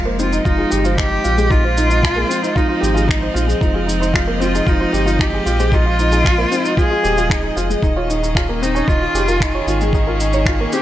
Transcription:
Already playing: F1 F3 G#3 C4 F5
0.05 A#3 C5
0.19 C4 D#4 F4 D#5, shaker
0.33 D#4, shaker
0.45 F1 D#4 F4, kick, shaker
0.58 F4 G#4
0.70 G1 G4, shaker
0.84 F4 C5, shaker
0.97 D#4 G4, finger snap, kick, shaker
1.11 D#4
1.24 A#1 F4, shaker
1.38 G#3 G#4, shaker
1.50 D#4 F4, kick, shaker
1.64 F4 C5
1.77 D#4, shaker
1.90 D#4, shaker
2.03 F4, finger snap, kick, shaker
2.16 A#3 G#4
2.29 C4, shaker
2.42 D#4 C5, shaker
2.55 D#4 F4, kick, shaker
2.68 F4
2.81 G#1 F4 G4, shaker
2.94 F4 G#4, shaker
3.07 D#4, finger snap, kick, shaker
3.21 D#4 C5
3.34 A#1 D#4 F4, shaker
3.47 G#3, shaker
3.61 F1 D#4 F4, kick, shaker
3.74 F4 G#4
3.86 D#4, shaker
4.00 D#4 C5, shaker
4.13 D#4 F4, finger snap, kick, shaker
4.27 A#3
4.40 C4 F4, shaker
4.54 D#4 G#4, shaker
4.66 F1 D#4 F4, kick, shaker
4.80 F4 C5
4.93 G1 D#4 G4, shaker
5.06 F4, shaker
5.19 D#4 F4 G4, finger snap, kick, shaker
5.33 D#4 G#4
5.46 A#1 F4, shaker
5.59 G#3 C5, shaker
5.72 D#4 F4, kick, shaker
5.86 F4
5.99 D#4 F4, shaker
6.12 D#4 G#4, shaker
6.25 F4, finger snap, kick, shaker
6.38 A#3 C5
6.51 C4 D#4, shaker
6.65 D#4, shaker
6.77 F4 G#4, kick, shaker
6.91 F4 G#4
7.03 D#1 G4, shaker
7.17 F4 G#4, shaker
7.30 D#4 F4, finger snap, kick, shaker
7.43 D#4
7.56 F1 F4 C5, shaker
7.70 G#3 F4, shaker
7.83 D#1 D#3 D#4, kick, shaker
7.96 F4 C#5
8.02 C#4
8.08 D#4 G#4, shaker
8.23 D#4, shaker
8.35 F4 G#4, finger snap, kick, shaker
8.49 A#3 A#4
8.61 C4 D#4, shaker
8.75 C#4 C#5, shaker
8.88 D#1 D#4 F4, kick, shaker
9.02 F4
9.14 F1 G4 G#4, shaker
9.28 F4 A#4, shaker
9.40 D#4, finger snap, kick, shaker
9.55 D#4 C#5
9.67 G#1 D#4 F4, shaker
9.81 G#3, shaker
9.93 D#4 G#4, kick, shaker
10.07 F4 A#4
10.20 D#4, shaker
10.33 D#4 C#5, shaker
10.46 D#4 F4, finger snap, kick, shaker
10.60 A#3
10.73 C4 G4 G#4, shaker

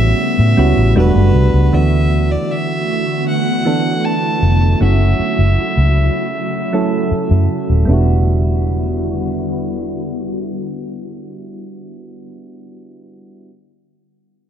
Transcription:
Already playing: A1 C#3 G3 A3 B3 C#4 E4 F#4 E5
0.39 A2
0.57 C#2 G3 B3 C#4 E4 F#4
0.77 A1
0.96 E1 G3 A3 B3 D4 F#4 B4
1.16 F#1
1.34 C2
1.54 C#2
1.73 D2 D3 E3 A3 B3 D4 E4 F#4 E5
2.32 D5
2.51 E5
3.28 F#5
3.65 E3 A3 B3 D4 A4
4.05 A5
4.43 F1
4.80 F#1 C#3 F#3 A3 C#4 E4 F#4 E5
5.20 muted fingered electric bass stroke
5.39 F#1
5.58 muted fingered electric bass stroke
5.77 C#2
6.73 F#3 A3 C#4 E4 A4
7.11 muted fingered electric bass stroke
7.31 F#2
7.70 D#1
7.85 E1 D3 G3 B3 D4 E4 F#4
7.91 E4 F#4

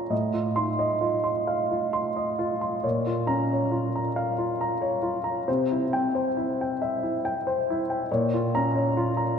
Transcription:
Already playing: F4 C#5 F5 A#5
0.10 A2 D#5
0.33 F4
0.56 D#4 C6
0.79 D#5
1.01 F4
1.24 C6
1.47 F5
1.71 F4
1.93 C6
2.16 D#5
2.39 F4
2.61 C6
2.84 A#2 C#5
3.07 F4
3.27 C#4 A#5
3.52 C#5
3.72 F4
3.95 A#5
4.16 F5
4.38 F4
4.61 A#5
4.81 C#5
5.02 F4
5.24 A#5
5.48 C3 C5
5.71 E4
5.93 C4 G5
6.15 C5
6.37 E4
6.61 G5
6.82 E5
7.03 E4
7.25 G5
7.47 C5
7.70 E4
7.90 G5
8.11 A#2 C#5
8.34 F4
8.54 C#4 A#5
8.75 C#5
8.97 F4
9.17 A#5

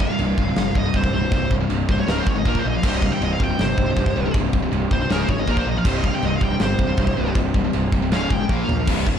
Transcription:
Already playing: C2 G2 C3
0.00 C2 G2 F5, kick
0.10 C2 G2
0.19 C1 C2 G2 C3, china
0.38 C1 C2 G2 C3, kick
0.48 C2 G2
0.56 G1 C2 G2 C3, snare, china
0.75 C1 C2 G2 D#5, kick
0.85 C2 G2
0.94 C1 C2 G2 C3 C5, kick, china
1.04 kick
1.13 C1 C2 G2 C3 C5
1.23 C2 G2
1.32 C1 C2 G2 C3 C5, kick, china
1.51 C1 C2 G2, kick
1.60 C2 G2
1.70 C1 C2 G2 C3, china
1.89 C1 C2 G2 C3 C5, kick
1.98 C2 G2 C#5
2.07 C#1 C#2 G#2 C#3 A#4, snare, china
2.19 C5
2.26 G#1 C#2 G#2 C#5, kick
2.36 C#2 G#2 D#5
2.45 A#1 A#2 F3 A#3 A#4, kick, china
2.55 C5, kick
2.65 A#1 A#2 F3 A#3 D#5
2.74 A#2 F3 F5
2.83 C1 C2 G2 C3 D#3 C4 G4, kick, china, crash
2.87 C5
2.95 D#5
3.02 C2 G2 F5, kick
3.12 C2 G2 G5
3.21 C1 C2 G2 C3 D#5, china
3.33 F5
3.40 C1 C2 G2 C3 G5, kick
3.50 C2 G2
3.59 G1 C2 G2 C3 C5, snare, china
3.78 C1 C2 G2, kick
3.87 C2 G2
3.96 C1 C2 G2 C3, kick, china
4.06 kick
4.16 C1 C2 G2 C3
4.26 C2 G2
4.34 C1 C2 G2 C3, kick, china
4.53 C1 C2 G2, kick
4.62 C2 G2
4.71 C1 C2 G2 C3, china
4.91 C1 C2 G2 C3 C5, kick
5.00 C2 G2 C5
5.09 C#1 C#2 G#2 C#3 G#3 G#4 A#4, snare, china
5.21 C5
5.28 G#1 C#2 G#2 C#5, kick
5.38 C#2 G#2 D#5
5.47 A#1 A#2 F3 A#3 A#4, kick, china
5.57 C5, kick
5.65 A#1 A#2 F3 A#3 D#5
5.76 A#2 F3 F5
5.84 C1 C2 G2 C3 D#3 C4 G4 C5, kick, china, crash
5.97 D#5
6.04 C2 G2 F5, kick
6.14 C2 G2 G5
6.22 C1 C2 G2 C3 D#5, china
6.36 F5
6.41 C1 C2 G2 C3 G5, kick
6.51 C2 G2
6.60 G1 C2 G2 C3 C5, snare, china
6.79 C1 C2 G2, kick
6.89 C2 G2
6.97 C1 C2 G2 C3, kick, china
7.07 kick
7.17 C1 C2 G2 C3
7.26 C2 G2
7.35 C1 C2 G2 C3, kick, china
7.54 C1 C2 G2, kick
7.64 C2 G2
7.73 C1 C2 G2 C3, china
7.92 C1 C2 G2 C3, kick
8.02 C2 G2
8.12 C#1 C#2 G#2 C#3 G#3 G#4 F5, snare, china
8.30 G#1 C#2 G#2 G5, kick
8.41 C#2 G#2
8.49 A#1 A#2 F3 A#3 A#4 F5, kick, high tom
8.69 A#1 A#2 F3 A#3, floor tom
8.79 A#2 F3
8.88 C1 C2 G2 C3, kick, crash, china
9.07 C1 C2 G2, kick

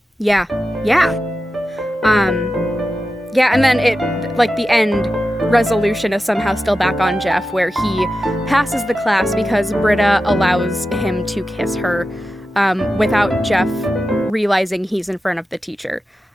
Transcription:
0.50 A1 D5
0.75 C5
1.01 E3 C4 A4 E5
1.54 D5
1.78 C5
2.03 A1 B4
2.28 B4
2.54 F3 D4 B4 C5
2.79 D5
3.52 G#1 E5
3.74 D5
4.00 E3 D4 B4 F5
4.48 E5
4.69 D5
4.92 A1 C5
5.14 C5
5.40 E3 C4 A4 D5
5.66 E5
6.35 D2 F5
6.83 D3 C4 A4
7.05 G5
7.30 A5
7.76 A1 C6
7.98 B5
8.23 E3 C4 A4 A5
8.72 F5
8.95 E5
9.20 A1 G3 C#4 A4 C#5
9.32 E5
9.72 D2 F3 A3 A4 D5
10.00 C5
10.28 E2 E3 G#3 E4 B4
10.59 B4
10.91 A1 B4
11.58 C3 A3 E4 A4
12.79 A0 A1 D5
13.04 C3 A3 E4 C5
13.30 A0 A1 E5
13.59 C3 A3 E4
13.83 A0 A1 D5
13.96 B4
14.09 C3 A3 E4 C5

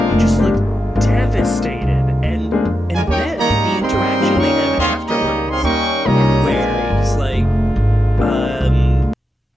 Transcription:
Already playing: D3 G#3 A#3 C4 D4 F4 G#4 A#4 F5
0.00 F4
0.11 F1
0.39 G#3 A#3 C4 D4 G4
0.54 G1
0.95 G#1 G#3 A#3 C4 D4 F4
1.37 A#1 G#3 A#3 C4 D4 F4
1.81 C2
2.23 D2
2.52 G#3 A#3 C4 D4 G#4
2.65 F2
2.95 D3 F3 G#3 F4 A#4 D5 G#5
3.08 D#2 D#3 G3 A#3 C#4 D#4 G4 A#4 C#5 G5
3.37 C#3 G3 A#3 G4 C#5 D#5 A#5, muted upright bass stroke
3.50 G#2
3.64 G2
3.79 D#2 C#3 G3 C4 A#4 D#5 G5 C6
3.92 G2
4.20 G3 A#3 C#4 D#4 F4
4.35 F2 G3 A#3 C#4 A#4 D#5 G5 C#6
4.78 D#2 C4 G#4 C#5 F5 C6
5.07 C#3 G3 A#3 G4 C#5 D#5 A#5
5.21 C#2
5.50 C4 G#4 C#5 F5 C6
5.63 D#2 G3 A#3 C#4 A#4 D#5 G5 C#6
6.05 C2 G3 A#3 C#4 D#4 F4 G4 C#5 D#5 A#5
6.47 A#1 D3 F3 G#3 A#3 C4 D4 F4 A#4 D5
6.51 G#5
6.90 G1
7.33 F1
7.76 G#1
8.18 A#1 G#3 A#3 C4 D4 F4
8.60 C2
9.02 D2

